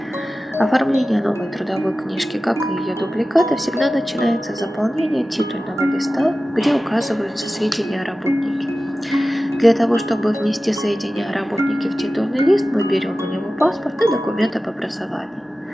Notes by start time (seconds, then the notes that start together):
Already playing: D#4 F4
0.13 C#5 C#6
0.54 D#5
0.94 C#5
1.36 F4
1.76 D#4
2.17 F4
2.56 D#4
2.60 B5
2.97 G#4
3.38 B4 B5
3.77 D#5
4.18 B4 D#6
4.58 G#4
4.98 D#4
5.39 G#4 D#6
5.78 C#4 F6
6.20 F4
6.61 G#4
7.01 C#5
7.42 G#4
7.84 F4
8.26 C#4
8.68 F4
9.11 C#4 C#6
9.52 F4
9.94 G#4 D#6
10.35 C#5
10.76 G#4 C#6
11.16 F4
11.58 C#4 F6
11.99 F4
12.39 C#4 F#6
12.79 F#4 D#6
13.19 A#4 C#6
13.60 C#5
13.99 A#4 C#6
14.07 B5
14.13 C#6
14.41 F#4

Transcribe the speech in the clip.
Оформление новой трудовой книжки, как и ее дубликата, всегда начинается с заполнения титульного листа, где указываются сведения о работнике. Для того, чтобы внести сведения о работнике в титульный лист, мы берем у него паспорт и документ об образовании.